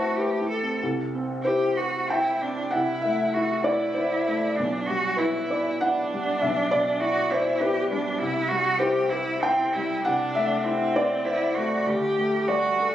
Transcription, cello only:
0.00 0.17 F#4 medium
0.16 0.48 G4 medium
0.49 0.81 A4 medium
1.43 1.78 G4 medium
1.77 2.11 F#4 medium
2.10 2.43 E4 medium
2.42 2.73 D4 medium
2.72 3.35 E4 medium
3.34 3.65 F#4 medium
3.66 4.57 E4 medium
4.56 4.88 D4 medium
4.86 5.19 F#4 medium
5.18 5.82 E4 medium
5.81 7.02 D4 medium
7.00 7.31 F#4 loud
7.30 7.62 E4 medium
7.61 7.90 G4 loud
7.90 8.20 D4 medium
8.18 8.50 E4 loud
8.49 8.80 F#4 loud
8.79 9.11 G4 loud
9.09 9.44 E4 loud
9.42 9.75 C4 loud
9.73 10.04 E4 medium
10.05 10.66 D4 loud
10.65 11.27 C4 loud
11.25 11.57 E4 medium
11.55 11.88 F#4 medium
11.87 12.49 G4 loud
12.48 12.94 F#4 medium

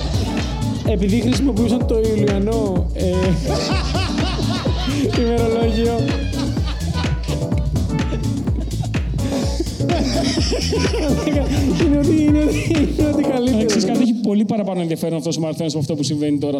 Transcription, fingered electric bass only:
0.00 0.14 D2 medium
0.14 0.22 F#2 medium
0.27 muted fingered electric bass stroke soft
0.38 0.46 B1 loud
0.61 0.69 A2 medium
0.85 0.93 A1 loud
1.09 1.17 A1 medium
1.23 1.29 A1 medium
1.57 1.65 G1 loud
2.18 2.25 B2 medium
2.28 2.58 B1 medium
2.76 2.84 E2 loud
3.00 3.07 E2 medium
3.13 3.20 E2 medium
3.47 3.55 D2 loud
3.71 3.95 D2 medium
3.95 4.03 F#2 medium
4.08 muted fingered electric bass stroke soft
4.19 4.26 B1 loud
4.42 4.50 A2 medium
4.66 4.74 A1 loud
4.90 4.98 A1 medium
5.03 5.10 A1 medium
5.37 5.45 G1 loud
5.99 6.06 B2 medium
6.22 6.29 F#2 medium
6.33 6.48 B1 medium
6.47 6.53 B2 medium
6.57 6.65 E2 loud
6.81 6.88 E2 medium
6.94 7.01 E2 medium
7.28 7.36 D2 loud
7.52 7.76 D2 medium
7.76 7.84 F#2 medium
7.89 muted fingered electric bass stroke soft
7.99 8.07 B1 loud
8.23 8.31 A2 medium
8.47 8.55 A1 loud
8.71 8.79 A1 medium
8.84 8.91 A1 medium
9.18 9.26 G1 loud
9.80 9.87 B2 medium
9.90 10.20 B1 medium
10.38 10.46 E2 loud
10.61 10.69 E2 medium
10.75 10.82 E2 medium
11.09 11.17 D2 loud
11.33 11.56 D2 medium
11.56 11.64 F#2 medium
11.70 muted fingered electric bass stroke soft
11.80 11.88 B1 loud
12.04 12.12 A2 medium
12.28 12.36 A1 loud
12.52 12.60 A1 medium
12.66 12.72 A1 medium
13.00 13.08 G1 loud

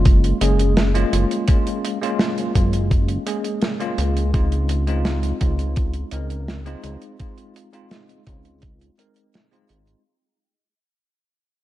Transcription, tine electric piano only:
0.00 0.37 G#3 medium
0.00 0.37 A#3 medium
0.00 0.37 C#4 medium
0.00 0.37 F4 medium
0.41 0.90 G#3 medium
0.41 0.91 A#3 medium
0.41 0.91 C#4 medium
0.41 0.91 G#4 medium
0.95 1.44 G#3 loud
0.95 1.44 A#3 medium
0.95 1.44 C#4 medium
0.95 1.45 F4 loud
1.48 1.97 G#3 medium
1.48 1.98 A#3 medium
1.48 1.98 C#4 medium
1.48 1.98 F4 medium
2.02 2.51 G#3 medium
2.02 2.51 A#3 medium
2.02 2.51 C#4 medium
2.02 2.52 F4 loud
2.55 3.22 G#3 medium
2.55 3.22 A#3 medium
2.55 3.23 C#4 medium
2.55 3.23 F4 medium
3.26 3.76 G#3 medium
3.26 3.76 A#3 medium
3.26 3.76 C#4 medium
3.26 3.77 G#4 medium
3.80 4.29 G#3 medium
3.80 4.30 A#3 medium
3.80 4.30 C#4 medium
3.80 4.30 F4 loud
4.33 4.83 G#3 medium
4.33 4.83 C4 medium
4.33 4.84 D#4 medium
4.33 4.84 F4 medium
4.87 5.37 G#3 medium
4.87 5.37 C4 medium
4.87 5.37 D#4 medium
4.87 5.38 F4 loud
5.40 6.08 G#3 medium
5.40 6.08 C4 medium
5.40 6.08 D#4 medium
5.40 6.09 F4 medium
6.12 6.62 G#3 medium
6.12 6.62 C4 medium
6.12 6.62 D#4 medium
6.12 6.63 A#4 medium
6.66 7.15 G#3 medium
6.66 7.15 C4 medium
6.66 7.16 D#4 medium
6.66 7.16 F4 loud
7.19 7.69 G#3 medium
7.19 7.69 C4 medium
7.19 7.69 D#4 medium
7.19 7.69 F4 medium
7.72 8.22 G#3 medium
7.72 8.22 C4 medium
7.72 8.23 D#4 medium
7.72 8.23 F4 loud
8.27 8.94 G#3 medium
8.27 8.94 C4 medium
8.27 8.94 D#4 medium
8.27 8.95 F4 medium
8.98 9.47 G#3 medium
8.98 9.48 C4 medium
8.98 9.48 D#4 medium
8.98 9.48 A#4 medium
9.51 10.01 G#3 medium
9.51 10.01 C4 medium
9.51 10.01 D#4 medium
9.51 10.02 F4 loud

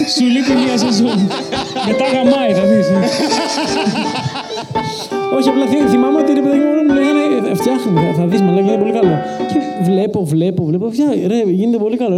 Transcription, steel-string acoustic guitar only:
0.00 0.44 F#3 soft
0.00 0.45 C4 soft
0.00 0.49 F#4 medium
0.47 1.12 A2 medium
0.47 9.04 E3 soft
0.47 4.71 C#4 soft
0.47 3.67 G4 soft
0.47 1.90 A4 soft
1.53 2.18 A2 medium
1.90 2.25 C5 loud
2.26 2.59 C#5 loud
2.61 3.25 A2 medium
2.61 2.94 C#5 loud
2.95 3.30 A4 medium
3.31 4.03 A4 loud
3.67 4.32 A2 medium
3.67 3.84 G4 loud
4.05 4.74 A4 medium
4.75 5.39 A2 medium
4.75 4.91 A4 loud
5.11 5.79 G4 medium
5.47 6.54 A4 medium
5.80 6.47 A2 medium
5.80 6.52 G4 medium
6.18 8.67 C#4 soft
6.52 6.89 E4 medium
6.89 7.54 A2 medium
6.89 7.03 F#4 loud
7.03 8.30 G4 loud
7.60 7.95 A4 medium
7.96 8.62 A2 medium
7.96 8.12 A4 medium
8.32 9.04 G4 medium
8.68 9.00 C#4 soft
9.02 9.68 D3 medium
9.02 10.02 A3 soft
9.02 10.02 C4 soft
9.02 9.38 F#4 medium
9.39 10.02 F#4 medium

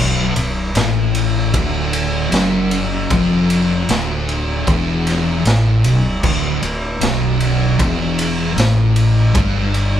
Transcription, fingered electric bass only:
0.00 0.33 B0 medium
0.35 0.72 B0 medium
0.75 1.50 A1 loud
1.54 2.28 D1 loud
2.32 3.07 F#1 medium
3.10 3.85 F1 loud
3.89 4.63 D1 loud
4.67 5.41 E1 medium
5.45 5.82 A1 loud
5.84 6.21 B0 medium
6.24 6.60 D1 loud
6.62 6.99 D1 medium
7.01 7.75 B0 loud
7.79 8.53 E1 loud
8.56 9.31 A1 loud
9.35 10.00 G1 loud

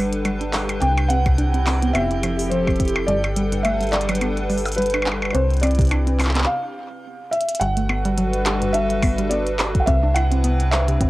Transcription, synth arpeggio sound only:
0.25 0.39 G3 medium
0.41 0.52 D4 medium
0.53 0.67 D4 medium
0.82 0.90 C4 medium
1.10 1.18 C4 loud
1.26 1.36 C3 loud
1.38 1.53 D4 loud
1.54 1.65 C4 medium
1.67 1.82 C4 medium
1.82 1.93 B3 loud
1.95 2.10 B3 loud
2.23 2.31 F3 loud
2.52 2.65 F3 medium
2.67 2.79 C4 medium
2.80 2.93 C4 medium
3.08 3.16 G3 medium
3.36 3.45 G3 loud
3.52 3.63 G2 loud
3.65 3.80 A3 loud
3.81 3.91 G3 medium
3.93 4.08 G3 medium
4.09 4.20 F#3 loud
4.21 4.36 B3 loud
4.50 4.58 G3 loud
4.78 4.92 G3 medium
4.94 5.05 D4 medium
5.06 5.20 D4 medium
5.35 5.43 C4 medium
5.63 5.71 C4 loud
5.79 5.89 C3 loud
5.91 6.06 D4 loud
6.07 6.18 C4 medium
6.20 6.35 C4 medium
6.35 6.46 B3 loud
7.61 7.76 G3 medium
7.77 7.87 A3 medium
7.89 8.03 B3 medium
8.05 8.16 G3 loud
8.18 8.31 F#3 loud
8.46 8.54 G4 medium
8.62 8.72 G2 medium
8.74 8.89 D4 medium
9.02 9.16 B3 medium
9.18 9.29 G3 loud
9.31 9.44 B3 medium
9.59 9.67 G4 medium
9.87 10.02 C4 medium
10.03 10.14 D4 medium
10.16 10.29 E4 medium
10.31 10.42 C4 loud
10.44 10.58 B3 loud
10.72 10.80 C5 medium
10.88 10.99 C3 medium
11.01 11.09 C4 medium

